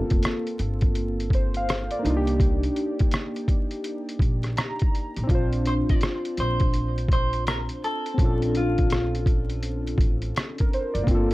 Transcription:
Already playing: A#3 C4 F4 A4
0.10 F1, kick, closed hi-hat
0.23 cross-stick, closed hi-hat
0.47 closed hi-hat
0.59 G1, closed hi-hat
0.81 kick, closed hi-hat
0.95 closed hi-hat
1.20 closed hi-hat
1.30 kick, closed hi-hat
1.35 C5
1.54 F5, closed hi-hat
1.69 cross-stick, closed hi-hat
1.91 D5, closed hi-hat
1.99 A#3 D4
2.05 C2 D#4, closed hi-hat
2.10 F4
2.17 G4
2.27 closed hi-hat
2.40 kick, closed hi-hat
2.63 closed hi-hat
2.76 closed hi-hat
2.99 kick, closed hi-hat
3.11 cross-stick, closed hi-hat
3.36 closed hi-hat
3.48 kick, closed hi-hat
3.71 closed hi-hat
3.84 closed hi-hat
4.09 closed hi-hat
4.19 A#1, kick, closed hi-hat
4.43 cross-stick, closed hi-hat
4.57 A#5, cross-stick, closed hi-hat
4.79 kick, closed hi-hat
4.95 closed hi-hat
5.16 A1, closed hi-hat
5.23 C4 D4
5.29 A#1 F4, kick, closed hi-hat
5.35 C5
5.53 closed hi-hat
5.66 C5, closed hi-hat
5.89 A1 D5, kick, closed hi-hat
6.01 cross-stick, closed hi-hat
6.25 closed hi-hat
6.37 A#1 C5, closed hi-hat
6.60 kick, closed hi-hat
6.74 closed hi-hat
6.98 closed hi-hat
7.08 kick, closed hi-hat
7.13 C5
7.33 closed hi-hat
7.47 A#4, cross-stick, closed hi-hat
7.69 closed hi-hat
7.84 A4, closed hi-hat
8.06 closed hi-hat
8.14 C4 C#4, kick
8.18 A#1 F4, closed hi-hat
8.24 D4 A4
8.42 closed hi-hat
8.55 F4, closed hi-hat
8.78 kick, closed hi-hat
8.90 cross-stick, closed hi-hat
9.15 closed hi-hat
9.26 kick, closed hi-hat
9.50 closed hi-hat
9.63 closed hi-hat
9.87 closed hi-hat
9.98 A1, kick, closed hi-hat
10.22 closed hi-hat
10.36 cross-stick, closed hi-hat
10.58 A#4, kick, closed hi-hat
10.73 C5, closed hi-hat
10.94 F#1 D5, closed hi-hat
11.04 G1 A#3 C4, kick
11.08 F4, closed hi-hat
11.15 A4

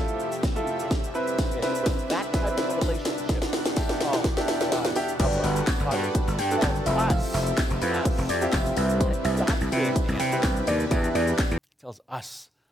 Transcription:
Already playing: F2 C3 A3 E4 F4 G4 A4 E5
0.08 shaker
0.20 shaker
0.32 shaker
0.43 kick, snare, shaker
0.56 E4 F4 A4, shaker
0.67 shaker
0.79 shaker
0.91 kick, snare, shaker
1.04 shaker
1.14 C2 C4 D4 E4 B4, shaker
1.27 shaker
1.38 kick, snare, closed hi-hat, tambourine, shaker
1.51 shaker
1.62 C4 E4 B4, snare, closed hi-hat, tambourine, shaker
1.75 shaker
1.86 kick, snare, closed hi-hat, tambourine, shaker
1.99 shaker
2.10 snare, closed hi-hat, tambourine, shaker
2.22 shaker
2.33 C4 E4 B4, kick, snare, closed hi-hat, tambourine, shaker
2.47 shaker
2.58 snare, closed hi-hat, tambourine, shaker
2.70 shaker
2.81 kick, snare, closed hi-hat, tambourine, shaker
2.94 shaker
3.05 snare, closed hi-hat, tambourine, shaker
3.18 shaker
3.29 E2 B2 G4 F#5, kick, snare, closed hi-hat, tambourine, shaker
3.42 snare, shaker
3.53 snare, open hi-hat, shaker
3.65 snare, shaker
3.76 D4 E4 G4, kick, snare, closed hi-hat, tambourine, shaker
3.89 snare, shaker
4.00 snare, open hi-hat, tambourine, shaker
4.13 snare, shaker
4.24 kick, snare, closed hi-hat, shaker
4.37 D4 E4 G4, snare, shaker
4.48 snare, open hi-hat, tambourine, shaker
4.60 snare, shaker
4.72 snare, closed hi-hat, tambourine, shaker
4.85 snare, shaker
4.96 D4 E4 G4, open hi-hat, tambourine, shaker
5.08 shaker
5.19 G1 G3 B3 D4 F#4 G4 A4 B4 D5 F#5, kick, closed hi-hat, crash, tambourine, shaker
5.32 shaker
5.43 G1 F#5, open hi-hat, tambourine, shaker
5.56 shaker
5.67 kick, snare, clap, closed hi-hat, tambourine, shaker
5.80 G1, shaker
5.91 G2 B3 D4 F#4 G4, open hi-hat, tambourine, shaker
6.03 shaker
6.15 kick, closed hi-hat, tambourine, shaker
6.27 G1, shaker
6.39 G2 G5, open hi-hat, tambourine, shaker
6.51 B3 D4 F#4 A4, shaker
6.62 G1 G5, kick, snare, clap, closed hi-hat, tambourine, shaker
6.75 shaker
6.86 F1 F3 C4 E4 F4 G4 A4 E5, open hi-hat, tambourine, shaker
6.99 shaker
7.10 F5, kick, closed hi-hat, tambourine, shaker
7.23 shaker
7.34 F1 E5, open hi-hat, tambourine, shaker
7.46 shaker
7.57 kick, snare, clap, closed hi-hat, tambourine, shaker
7.70 F1, shaker
7.81 F2 C4 E4 F4 B4, open hi-hat, tambourine, shaker
7.94 shaker
8.05 kick, closed hi-hat, shaker
8.18 F1, shaker
8.29 F2 D5, open hi-hat, tambourine, shaker
8.41 C4 E4 F4 G4, shaker
8.53 F1 E5, kick, snare, clap, closed hi-hat, tambourine, shaker
8.66 shaker
8.77 C2 C3 G3 C4 D4 E4 G4 B4 E5, open hi-hat, tambourine, shaker
8.89 shaker
9.00 C5, kick, closed hi-hat, tambourine, shaker
9.13 shaker
9.24 C2 E5, open hi-hat, tambourine, shaker
9.37 shaker
9.48 kick, snare, clap, closed hi-hat, tambourine, shaker
9.61 C2, shaker
9.72 C3 C4 E4 G4 B4, open hi-hat, tambourine, shaker
9.84 shaker
9.96 kick, closed hi-hat, tambourine, shaker
10.08 C2, shaker
10.20 C3 G5, open hi-hat, tambourine, shaker
10.32 C4 E4 G4 B4, shaker
10.43 C2 G5, kick, snare, clap, closed hi-hat, tambourine, shaker
10.56 shaker
10.67 D#2 D5, open hi-hat, tambourine, shaker
10.80 shaker
10.91 E2 E3 D4 E4 G4 B4 E5 F#5, kick, closed hi-hat, tambourine, shaker
11.04 shaker
11.15 E2 D5, open hi-hat, shaker
11.27 shaker
11.38 kick, snare, clap, closed hi-hat, tambourine, shaker
11.51 E2, shaker

